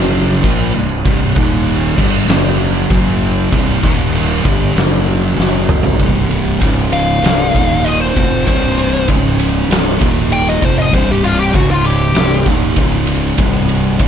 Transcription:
0.00 0.39 F#1 medium
0.00 0.42 F#2 loud
0.00 0.43 C#3 loud
0.00 0.43 F#3 loud
0.00 snare soft
0.43 0.72 A#1 loud
0.43 0.73 A#2 medium
0.43 0.73 F3 loud
0.43 0.74 A#3 loud
0.43 kick loud
0.43 crash medium
0.74 1.03 C1 medium
0.74 0.99 C2 medium
0.74 0.99 G2 medium
1.05 1.34 C1 loud
1.05 1.35 C2 medium
1.05 1.35 G2 loud
1.05 1.35 C3 loud
1.05 kick loud
1.05 crash medium
1.36 1.94 D#1 loud
1.36 1.96 D#2 medium
1.36 1.97 A#2 loud
1.36 1.97 D#3 loud
1.36 kick loud
1.68 crash medium
1.97 2.27 G1 loud
1.97 2.27 G2 medium
1.97 2.27 D3 loud
1.97 2.28 G3 loud
1.97 kick loud
1.97 crash loud
2.27 2.86 F#1 medium
2.27 2.88 F#2 loud
2.27 2.89 C#3 loud
2.27 2.89 F#3 loud
2.27 snare loud
2.27 crash medium
2.89 3.48 F#1 loud
2.89 3.51 F#2 medium
2.89 3.51 C#3 loud
2.89 3.51 F#3 loud
2.89 kick loud
2.89 crash medium
3.52 3.81 C1 medium
3.52 3.82 C2 loud
3.52 3.83 G2 loud
3.52 3.83 C3 loud
3.52 kick loud
3.52 crash medium
3.82 4.41 D#1 loud
3.82 4.44 D#2 medium
3.82 4.44 A#2 loud
3.82 4.44 D#3 loud
3.82 kick loud
4.15 crash medium
4.45 4.74 G1 medium
4.45 4.75 G2 medium
4.45 4.75 D3 loud
4.45 4.75 G3 loud
4.45 kick loud
4.75 5.33 F#1 loud
4.75 5.37 F#2 loud
4.75 5.37 C#3 loud
4.75 5.37 F#3 loud
4.75 snare loud
4.75 crash medium
5.37 5.95 F#1 loud
5.37 5.99 F#2 medium
5.37 5.99 C#3 loud
5.37 5.99 F#3 medium
5.37 snare medium
5.69 mid tom medium
5.83 floor tom loud
5.99 6.57 C1 medium
5.99 6.60 C2 medium
5.99 6.61 G2 loud
5.99 6.61 C3 loud
5.99 kick loud
5.99 ride medium
6.31 ride medium
6.61 7.19 C#1 medium
6.61 7.22 C#2 medium
6.61 7.22 G#2 loud
6.61 7.22 C#3 loud
6.61 kick medium
6.61 ride loud
6.93 7.82 F5 loud
6.93 ride medium
7.23 7.52 C1 medium
7.23 7.53 C2 medium
7.23 7.54 G2 loud
7.23 7.54 C3 loud
7.23 snare loud
7.23 ride loud
7.54 8.12 D#1 medium
7.54 8.14 D#2 medium
7.54 8.15 A#2 loud
7.54 8.15 D#3 loud
7.54 kick loud
7.54 ride medium
7.85 8.00 D#5 medium
7.85 ride medium
8.01 8.46 C5 medium
8.15 8.45 F1 medium
8.15 8.45 F2 loud
8.15 8.46 C3 loud
8.15 8.46 F3 loud
8.15 kick loud
8.15 ride medium
8.47 9.05 C1 medium
8.47 9.08 C2 medium
8.47 9.08 G2 loud
8.47 9.08 C3 loud
8.47 9.07 C5 loud
8.47 kick loud
8.47 ride loud
8.79 ride medium
9.08 9.66 C#1 medium
9.08 9.68 C#2 medium
9.08 9.69 G#2 loud
9.08 9.69 C#3 loud
9.08 kick loud
9.08 ride loud
9.26 snare soft
9.39 ride medium
9.69 9.98 C1 medium
9.69 9.99 C2 medium
9.69 9.99 G2 loud
9.69 9.99 C3 loud
9.69 snare loud
9.69 ride loud
9.99 10.59 D#1 loud
9.99 10.61 D#2 medium
9.99 10.61 A#2 loud
9.99 10.61 D#3 loud
9.99 kick loud
9.99 ride medium
10.32 10.47 G5 medium
10.32 ride loud
10.48 10.65 D#5 medium
10.61 10.91 F1 medium
10.61 10.91 F2 medium
10.61 10.91 C3 medium
10.61 10.92 F3 loud
10.61 10.78 C5 medium
10.61 kick loud
10.61 ride medium
10.79 10.94 D#5 medium
10.91 11.51 C1 medium
10.91 11.53 C2 medium
10.91 11.53 G2 loud
10.91 11.53 C3 loud
10.91 11.08 C5 medium
10.91 kick loud
10.91 ride loud
11.11 11.24 G4 medium
11.24 11.39 F4 medium
11.24 ride medium
11.40 11.55 G4 medium
11.53 12.12 C#1 medium
11.53 12.15 C#2 loud
11.53 12.15 G#2 medium
11.53 12.15 C#3 loud
11.53 11.70 F#4 medium
11.53 kick loud
11.53 ride medium
11.71 11.85 F4 medium
11.84 12.45 G4 medium
11.84 ride medium
12.15 12.44 C1 loud
12.15 12.45 C2 medium
12.15 12.46 G2 medium
12.15 12.46 C3 loud
12.15 snare loud
12.15 ride loud
12.46 12.75 D#1 loud
12.46 12.76 D#2 medium
12.46 12.76 A#2 loud
12.46 12.76 D#3 loud
12.46 kick loud
12.46 ride medium
12.76 13.35 C#1 loud
12.76 13.37 C#2 medium
12.76 13.38 G#2 loud
12.76 13.38 C#3 loud
12.76 kick loud
12.76 ride loud
13.07 ride medium
13.38 13.96 C1 loud
13.38 13.99 C2 loud
13.38 13.99 G2 loud
13.38 14.00 C3 loud
13.38 kick loud
13.38 ride loud
13.69 ride medium
13.99 14.08 C#1 medium
13.99 14.08 C#2 medium
13.99 14.08 G#2 loud
13.99 14.08 C#3 loud
13.99 kick loud
13.99 ride loud

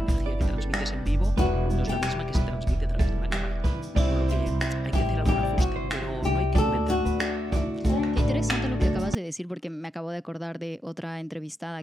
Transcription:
0.00 0.42 G3 soft
0.00 1.33 G3 medium
0.00 0.42 B3 soft
0.00 1.33 B3 medium
0.00 0.40 D4 soft
0.00 1.34 D4 medium
0.00 1.01 E4 medium
0.00 0.40 G4 medium
0.00 1.35 B4 medium
0.08 1.01 G1 medium
0.08 kick medium
0.08 shaker medium
0.26 0.40 D5 medium
0.40 0.71 G3 soft
0.40 0.72 B3 soft
0.40 0.73 D4 soft
0.40 0.73 G4 soft
0.40 kick medium
0.40 shaker soft
0.58 0.89 A4 medium
0.72 1.38 G3 medium
0.72 1.38 B3 medium
0.72 1.38 D4 medium
0.72 1.38 G4 medium
0.72 finger snap loud
0.72 shaker medium
1.06 1.35 F#1 medium
1.06 shaker soft
1.24 shaker soft
1.36 1.84 E1 loud
1.36 1.70 E2 medium
1.36 1.70 B2 medium
1.36 1.70 E3 medium
1.36 3.92 G3 medium
1.36 1.70 G3 medium
1.36 3.92 B3 medium
1.36 1.69 B3 medium
1.36 3.93 E4 soft
1.36 1.68 E4 medium
1.36 1.85 F#4 medium
1.36 1.68 B4 medium
1.36 3.93 B4 medium
1.36 kick medium
1.36 shaker medium
1.69 2.00 E3 soft
1.69 2.01 G3 soft
1.69 2.02 B3 soft
1.69 2.02 E4 soft
1.69 shaker soft
1.87 2.31 E1 medium
1.87 3.61 G4 loud
1.87 2.01 A4 medium
1.87 shaker soft
2.02 2.34 E3 medium
2.02 2.35 G3 medium
2.02 2.34 B3 medium
2.02 2.33 E4 medium
2.02 2.33 G4 medium
2.02 finger snap medium
2.02 shaker medium
2.34 2.65 E1 medium
2.34 3.00 E3 soft
2.34 3.00 G3 soft
2.34 2.98 B3 soft
2.34 2.98 E4 soft
2.34 2.51 B4 medium
2.34 kick medium
2.34 shaker medium
2.67 3.60 E1 medium
2.67 kick medium
2.67 shaker medium
2.98 3.29 E3 soft
2.98 3.30 G3 soft
2.98 3.30 B3 soft
2.98 3.31 E4 soft
2.98 3.30 A4 medium
2.98 kick medium
2.98 shaker soft
3.30 3.95 E3 medium
3.30 3.95 G3 medium
3.30 3.96 B3 medium
3.30 3.96 E4 medium
3.30 3.49 G4 medium
3.30 finger snap loud
3.30 shaker medium
3.64 3.81 B4 medium
3.64 kick medium
3.64 shaker soft
3.83 shaker soft
3.94 4.42 C2 medium
3.94 4.60 C3 medium
3.94 4.59 E3 medium
3.94 6.50 G3 medium
3.94 4.60 G3 medium
3.94 6.51 C4 soft
3.94 4.61 C4 medium
3.94 4.61 E4 medium
3.94 6.52 E4 soft
3.94 4.27 D5 medium
3.94 kick medium
3.94 crash medium
3.98 4.29 E4 medium
3.98 6.52 C5 medium
4.28 4.96 E4 medium
4.28 4.76 C5 medium
4.28 shaker soft
4.46 4.90 C2 medium
4.46 shaker medium
4.60 4.93 E3 medium
4.60 4.93 G3 medium
4.60 4.93 C4 medium
4.60 4.92 E4 medium
4.60 finger snap medium
4.60 shaker medium
4.93 5.54 A1 medium
4.93 5.25 G3 soft
4.93 5.25 C4 soft
4.93 5.25 E4 soft
4.93 5.27 G4 medium
4.93 5.10 E5 medium
4.93 kick medium
4.93 shaker medium
5.25 5.90 C3 medium
5.25 5.88 E3 medium
5.25 5.89 G3 medium
5.25 5.89 C4 medium
5.25 5.90 E4 medium
5.25 5.60 G4 medium
5.25 kick medium
5.25 shaker medium
5.43 5.57 D5 medium
5.58 6.19 G1 medium
5.58 6.20 F#4 medium
5.58 kick medium
5.58 shaker medium
5.76 6.07 C5 medium
5.89 6.22 E3 soft
5.89 6.23 G3 medium
5.89 6.22 C4 medium
5.89 6.21 E4 medium
5.89 finger snap loud
5.89 shaker medium
6.22 6.52 C2 medium
6.22 6.55 G3 soft
6.22 6.55 C4 soft
6.22 6.55 E4 medium
6.22 6.57 G4 medium
6.22 shaker soft
6.53 7.01 D2 loud
6.53 7.18 D3 medium
6.53 8.12 A3 soft
6.53 7.19 A3 medium
6.53 8.13 D4 medium
6.53 7.20 D4 medium
6.53 8.13 F#4 medium
6.53 7.20 F#4 medium
6.53 6.86 D5 medium
6.53 8.14 D5 medium
6.53 kick medium
6.53 shaker medium
6.58 6.89 A4 loud
6.88 7.55 F#4 medium
6.88 shaker medium
7.05 7.48 D2 medium
7.05 7.19 B4 medium
7.05 shaker medium
7.19 7.52 D3 medium
7.19 7.52 A3 medium
7.19 7.52 D4 medium
7.19 7.50 F#4 medium
7.19 7.50 A4 medium
7.19 finger snap medium
7.19 shaker medium
7.51 8.13 D2 medium
7.51 7.84 A3 soft
7.51 7.84 D4 soft
7.51 7.84 F#4 soft
7.51 7.69 D5 medium
7.51 kick medium
7.51 shaker medium
7.56 7.87 E4 medium
7.84 8.48 D3 medium
7.84 8.49 A3 medium
7.84 8.50 D4 medium
7.84 8.50 F#4 medium
7.84 kick medium
7.84 shaker medium
7.89 8.80 D4 medium
8.03 finger snap soft
8.16 8.77 A1 medium
8.16 9.13 A3 soft
8.16 9.14 D4 soft
8.16 9.14 F#4 soft
8.16 8.47 B4 medium
8.16 9.14 D5 soft
8.16 kick medium
8.16 shaker soft
8.49 8.81 D3 medium
8.49 8.81 A3 medium
8.49 8.80 D4 medium
8.49 8.78 F#4 medium
8.49 8.66 A4 medium
8.49 finger snap loud
8.49 shaker medium
8.80 9.11 F#1 medium
8.80 9.13 A3 soft
8.80 9.13 D4 medium
8.80 9.13 F#4 medium
8.80 8.98 A4 medium
8.80 kick medium
8.80 shaker soft
8.99 shaker soft

